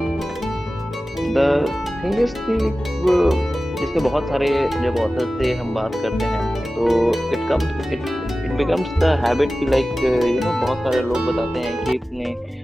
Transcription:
Already playing: upright bass E2, nylon-string guitar E3 G4 A4 C5, mandolin D5
0.18 nylon-string guitar G4 A4 C5, mandolin B4
0.35 mandolin B4
0.40 upright bass A1, nylon-string guitar A3, mandolin A4
0.66 nylon-string guitar A4 B4 C#5
0.91 nylon-string guitar A4 B4 C#5, mandolin C#5
1.07 mandolin C#5
1.13 upright bass E2, nylon-string guitar E3, mandolin B4
1.38 nylon-string guitar A4 B4 C#5
1.60 nylon-string guitar A4 B4 C#5
1.66 mandolin A4
1.84 upright bass F#1, nylon-string guitar F#3, mandolin G#4
2.08 nylon-string guitar F#4 G#4 C#5, mandolin F#4
2.32 mandolin E4, nylon-string guitar F#4 G#4 C#5
2.55 upright bass C#2, nylon-string guitar C#3
2.59 mandolin C#5
2.78 nylon-string guitar F#4 G#4 C#5
2.85 mandolin C#5
3.03 nylon-string guitar F#4 G#4 C#5
3.07 mandolin B4
3.25 upright bass D2, nylon-string guitar D3
3.31 mandolin A4
3.50 nylon-string guitar D4 F#4 A4, mandolin B4
3.72 nylon-string guitar D4 F#4 A4
3.77 mandolin C#5
3.97 upright bass A1, nylon-string guitar A3, mandolin B4
4.19 nylon-string guitar D4 F#4 A4
4.43 nylon-string guitar D4 F#4 A4
4.47 mandolin A4
4.67 upright bass E2, nylon-string guitar E3
4.72 mandolin G#4
4.91 nylon-string guitar D4 E4 G#4
4.96 mandolin F#4
5.15 nylon-string guitar D4 E4 G#4
5.20 mandolin E4
5.39 upright bass B1, nylon-string guitar B2
5.44 mandolin C#5
5.64 nylon-string guitar D4 E4 G#4
5.87 nylon-string guitar D4 E4 G#4
5.93 mandolin B4
6.12 upright bass A1, nylon-string guitar A3
6.20 mandolin A4
6.36 nylon-string guitar E4 A4 C#5
6.55 mandolin D5
6.59 nylon-string guitar E4 A4 C#5
6.65 mandolin C#5
6.82 upright bass E2, nylon-string guitar E3
6.90 mandolin B4
7.07 nylon-string guitar E4 A4 C#5
7.13 mandolin B4
7.31 nylon-string guitar E4 A4 C#5, mandolin A4
7.54 upright bass D2, nylon-string guitar D3
7.60 mandolin G#4
7.78 nylon-string guitar C#4 D4 F#4
7.83 mandolin F#4
8.00 nylon-string guitar C#4 D4 F#4
8.07 mandolin E4
8.24 upright bass A1, nylon-string guitar A3
8.29 mandolin F#4
8.49 nylon-string guitar C#4 D4 F#4
8.73 nylon-string guitar C#4 D4 F#4, mandolin A4
8.96 upright bass E2, nylon-string guitar E3
9.01 mandolin G#4
9.21 nylon-string guitar D4 E4 G#4
9.26 mandolin B4
9.44 nylon-string guitar D4 E4 G#4
9.50 mandolin C#5
9.67 upright bass B1, nylon-string guitar B2
9.73 mandolin B4
9.92 nylon-string guitar D4 E4 G#4
9.97 mandolin C#5
10.13 nylon-string guitar D4 E4 G#4
10.21 mandolin B4
10.38 upright bass A1, nylon-string guitar A3, mandolin A4
10.62 nylon-string guitar G#4 A4 C#5
10.67 mandolin G#4
10.86 nylon-string guitar G#4 A4 C#5
10.91 mandolin D4 F#4
11.11 upright bass E2, nylon-string guitar E3, mandolin A4 C#5
11.34 nylon-string guitar G#4 A4 C#5
11.56 nylon-string guitar G#4 A4 C#5
11.63 mandolin G#4 B4
11.81 upright bass B1, nylon-string guitar B3
11.86 mandolin F#4 A4

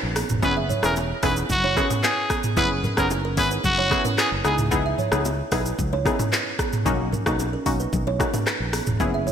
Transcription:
0.03 fingered electric bass A#1
0.16 kalimba B3 G#4, cross-stick, open hi-hat, shaker
0.29 fingered electric bass E1, mid tom, shaker
0.42 fingered electric bass F#1, synth pluck B3 C#4 E4 G#4, trumpet B4, kick, low conga, shaker
0.57 kalimba G#4 E5
0.69 kalimba E4 C#5, mid tom, low conga, shaker
0.83 fingered electric bass E1, synth pluck B3 C#4 E4 G#4, trumpet A#4, cross-stick, shaker
0.96 high bongo, shaker
1.23 fingered electric bass E1, synth pluck B3 C#4 E4 G#4, kalimba D#4 B4, trumpet B4, kick, cross-stick, open hi-hat, shaker
1.36 shaker
1.50 fingered electric bass F#1, trumpet F#4, kick, low conga, shaker
1.64 kalimba E4 C#5, low bongo
1.76 synth pluck B3 C#4 E4 G#4, kalimba C#4 A#4, kick, cross-stick, shaker
1.90 mid tom, high bongo, low bongo, shaker
2.03 kalimba E4 B4, trumpet G#4, clap, high bongo, shaker
2.30 kalimba B3 G#4, kick, cross-stick, shaker
2.43 mid tom, shaker
2.57 fingered electric bass F#1, synth pluck B3 C#4 E4 G#4, trumpet B4, kick, low conga, shaker
2.83 kalimba C#4 A#4, mid tom, low conga, shaker
2.97 fingered electric bass F#1, synth pluck B3 C#4 E4 G#4, kalimba D#4 B4, trumpet A#4, kick, cross-stick, shaker
3.10 high bongo, shaker
3.25 kalimba C#4 A#4
3.37 fingered electric bass G#1, synth pluck B3 C#4 E4 G#4, trumpet B4, kick, open hi-hat, shaker
3.51 kalimba D#4 B4, shaker
3.64 fingered electric bass F#1, trumpet F#4, kick, low conga, shaker
3.78 kalimba E4 C#5, low bongo
3.91 synth pluck B3 C#4 E4 G#4, kick, cross-stick, shaker
4.05 kalimba C#4 A#4, mid tom, high bongo, low bongo, shaker
4.18 kalimba E4 B4, trumpet G#4, cross-stick, clap, high bongo, shaker
4.32 fingered electric bass F#1
4.44 fingered electric bass C#2, synth pluck B3 D#4 E4 G#4, kalimba B3 G#4, trumpet G#4, cross-stick, shaker
4.58 mid tom, shaker
4.71 synth pluck B3 D#4 E4 G#4, kick, low conga, shaker
4.86 kalimba G#4 E5
4.98 kalimba E4 C#5, mid tom, low conga, shaker
5.12 fingered electric bass C#2, synth pluck B3 D#4 E4 G#4, cross-stick, shaker
5.25 high bongo, shaker
5.52 fingered electric bass B1, synth pluck B3 D#4 E4 G#4, kalimba D#4 B4, kick, cross-stick, open hi-hat, shaker
5.66 shaker
5.79 fingered electric bass C#2, kick, low conga, shaker
5.93 kalimba E4 C#5, low bongo
6.05 synth pluck B3 D#4 E4 G#4, kalimba C#4 A#4, kick, cross-stick, shaker
6.19 mid tom, high bongo, low bongo, shaker
6.32 kalimba E4 B4, clap, high bongo, shaker
6.59 kalimba B3 G#4, kick, cross-stick, shaker
6.73 mid tom, shaker
6.85 fingered electric bass B1, synth pluck A#3 C#4 D#4 F#4, kick, low conga, shaker
7.12 kalimba C#4 A#4, mid tom, low conga, shaker
7.26 fingered electric bass B1, synth pluck A#3 C#4 D#4 F#4, kalimba D#4 B4, kick, cross-stick, shaker
7.39 high bongo, shaker
7.53 kalimba C#4 A#4
7.66 fingered electric bass B1, synth pluck A#3 C#4 D#4 F#4, kick, open hi-hat, shaker
7.80 kalimba D#4 B4, shaker
7.93 fingered electric bass B1, kick, low conga, shaker
8.07 kalimba E4 C#5, low bongo
8.19 synth pluck A#3 C#4 D#4 F#4, kick, cross-stick, shaker
8.34 kalimba C#4 A#4, mid tom, high bongo, low bongo, shaker
8.47 kalimba D#4 B4, cross-stick, clap, high bongo, shaker
8.60 fingered electric bass A#1
8.73 kalimba B3 G#4, cross-stick, open hi-hat, shaker
8.87 fingered electric bass E1, mid tom, shaker
9.00 fingered electric bass F#1, synth pluck B3 C#4 E4 G#4, kick, low conga, shaker
9.14 kalimba G#4 E5
9.27 kalimba E4 C#5, low bongo, low conga, shaker

